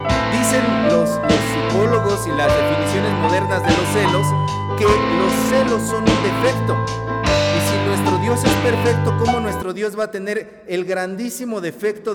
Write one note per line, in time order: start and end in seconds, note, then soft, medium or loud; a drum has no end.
0.00 0.10 D4 soft
0.05 0.87 A2 medium
0.05 0.90 E5 medium
0.09 1.26 A1 loud
0.09 0.50 A2 medium
0.09 0.50 E3 medium
0.09 0.87 E3 medium
0.09 0.48 A3 medium
0.09 0.87 C4 loud
0.09 0.49 C4 medium
0.09 0.49 E4 medium
0.09 0.50 C5 medium
0.09 kick loud
0.09 closed hi-hat medium
0.49 0.70 A3 medium
0.49 0.70 C4 medium
0.49 0.69 E4 medium
0.49 0.69 C5 medium
0.49 closed hi-hat medium
0.70 1.10 A3 soft
0.70 1.09 C4 soft
0.70 1.08 E4 soft
0.70 1.07 C5 medium
0.83 1.28 D5 medium
0.89 1.26 A2 medium
0.89 1.26 E3 medium
0.89 closed hi-hat medium
1.08 1.30 A3 soft
1.08 1.29 C4 soft
1.08 1.30 E4 soft
1.08 1.29 C5 soft
1.23 2.12 E5 medium
1.28 2.05 A1 medium
1.28 1.67 A2 medium
1.28 1.70 A2 medium
1.28 1.67 E3 medium
1.28 1.70 E3 medium
1.28 1.68 A3 medium
1.28 1.67 C4 medium
1.28 1.69 C4 medium
1.28 1.70 E4 medium
1.28 1.71 C5 medium
1.28 kick medium
1.28 snare loud
1.28 closed hi-hat medium
1.70 2.06 A2 medium
1.70 2.06 E3 medium
1.70 1.90 A3 medium
1.70 1.90 C4 medium
1.70 1.90 E4 medium
1.70 1.88 C5 medium
1.70 closed hi-hat medium
1.89 2.30 A3 soft
1.89 2.29 C4 soft
1.89 2.29 E4 soft
1.89 2.28 C5 medium
2.09 2.46 A1 medium
2.09 closed hi-hat medium
2.29 2.48 A3 soft
2.29 2.49 C4 soft
2.29 2.50 E4 medium
2.29 2.49 C5 medium
2.44 3.22 D5 medium
2.48 3.65 G1 loud
2.48 3.26 G2 medium
2.48 3.26 D3 loud
2.48 2.89 G3 medium
2.48 3.27 G3 loud
2.48 2.90 D4 medium
2.48 2.90 G4 medium
2.48 2.90 B4 medium
2.48 kick medium
2.48 closed hi-hat medium
2.89 3.10 G3 medium
2.89 3.10 D4 medium
2.89 3.10 G4 medium
2.89 3.09 B4 medium
2.89 closed hi-hat medium
3.10 3.51 D4 soft
3.10 3.50 G4 soft
3.10 3.48 B4 medium
3.24 3.67 A5 loud
3.28 3.64 G2 medium
3.28 3.65 D3 medium
3.28 closed hi-hat medium
3.49 3.67 D4 soft
3.49 3.68 G4 soft
3.49 3.69 B4 medium
3.64 4.06 G2 medium
3.64 4.06 G3 medium
3.64 3.74 G5 medium
3.68 4.44 G1 medium
3.68 4.06 D3 medium
3.68 4.07 G3 medium
3.68 4.07 D4 medium
3.68 4.08 G4 medium
3.68 4.09 B4 medium
3.68 kick medium
3.68 snare loud
3.68 closed hi-hat medium
4.05 4.45 G2 medium
4.05 4.45 D3 medium
4.05 4.28 G3 medium
4.05 4.28 D4 medium
4.05 4.89 B5 medium
4.05 closed hi-hat medium
4.09 4.29 G4 medium
4.09 4.26 B4 medium
4.27 4.69 D4 soft
4.27 4.69 G4 medium
4.27 4.68 B4 medium
4.48 4.85 G1 medium
4.48 closed hi-hat medium
4.69 4.89 D4 soft
4.69 4.89 G4 soft
4.69 4.89 B4 soft
4.85 6.04 A1 loud
4.85 5.65 A2 medium
4.85 5.28 A2 medium
4.85 5.65 E3 medium
4.85 5.28 E3 medium
4.85 5.65 C4 medium
4.85 6.42 C6 medium
4.85 kick loud
4.85 closed hi-hat medium
4.89 5.29 A3 medium
4.89 5.29 C4 medium
4.89 5.29 E4 medium
4.89 5.29 C5 medium
5.29 5.49 A3 medium
5.29 5.49 C4 medium
5.29 5.48 E4 medium
5.29 5.47 C5 medium
5.29 closed hi-hat medium
5.48 5.89 A3 soft
5.48 5.88 C4 soft
5.48 5.87 E4 soft
5.48 5.87 C5 medium
5.66 6.03 A2 medium
5.66 6.03 E3 medium
5.66 closed hi-hat medium
5.88 6.08 A3 soft
5.88 6.08 C4 soft
5.88 6.08 E4 soft
5.88 6.08 C5 medium
6.06 6.83 A1 loud
6.06 6.44 A2 medium
6.06 6.48 A2 medium
6.06 6.44 E3 medium
6.06 6.48 E3 medium
6.06 6.46 A3 medium
6.06 6.45 C4 medium
6.06 6.48 E4 loud
6.06 kick medium
6.06 snare loud
6.06 closed hi-hat medium
6.10 6.48 C4 medium
6.10 6.48 C5 medium
6.45 6.82 A2 medium
6.45 6.82 E3 medium
6.45 6.67 A3 medium
6.45 6.68 C4 medium
6.45 6.68 E4 medium
6.45 closed hi-hat medium
6.50 6.66 C5 medium
6.67 7.08 A3 soft
6.67 7.08 C4 medium
6.67 7.06 E4 medium
6.67 7.06 C5 medium
6.86 7.23 A1 medium
6.86 closed hi-hat medium
7.07 7.25 A3 soft
7.07 7.26 C4 soft
7.07 7.27 E4 medium
7.07 7.27 C5 medium
7.24 8.42 G1 loud
7.24 8.03 G2 medium
7.24 8.03 D3 medium
7.24 7.64 G3 medium
7.24 8.03 G3 medium
7.24 7.65 D4 medium
7.24 7.66 G4 medium
7.24 7.67 B4 medium
7.24 8.09 D5 medium
7.24 kick loud
7.24 crash loud
7.65 7.86 G3 medium
7.65 7.86 D4 medium
7.65 7.86 G4 medium
7.65 7.84 B4 medium
7.65 closed hi-hat medium
7.85 8.27 D4 soft
7.85 8.26 G4 soft
7.85 8.25 B4 soft
8.04 8.41 G2 medium
8.04 8.41 D3 medium
8.04 8.47 A5 medium
8.04 closed hi-hat medium
8.26 8.45 D4 soft
8.26 8.45 G4 soft
8.26 8.46 B4 medium
8.44 9.21 G1 medium
8.44 8.82 G2 medium
8.44 8.83 D3 medium
8.44 8.83 G3 loud
8.44 8.83 G3 medium
8.44 8.85 D4 medium
8.44 8.86 G4 medium
8.44 8.86 B4 medium
8.44 9.28 G5 medium
8.44 kick medium
8.44 snare loud
8.44 closed hi-hat medium
8.83 9.20 G2 medium
8.83 9.21 D3 medium
8.83 9.05 G3 medium
8.83 9.06 D4 medium
8.83 9.06 G4 medium
8.83 closed hi-hat medium
8.88 9.04 B4 medium
9.06 9.47 D4 soft
9.06 9.46 G4 soft
9.06 9.45 B4 medium
9.25 9.62 E2 medium
9.25 9.62 F#5 medium
9.25 closed hi-hat medium
9.46 9.62 D4 soft
9.46 9.62 G4 soft
9.46 9.62 B4 medium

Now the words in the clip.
Dicen los, los psicólogos y las definiciones modernas de los celos que los celos son un defecto. Y si nuestro Dios es perfecto, ¿cómo nuestro Dios va a tener el grandísimo defecto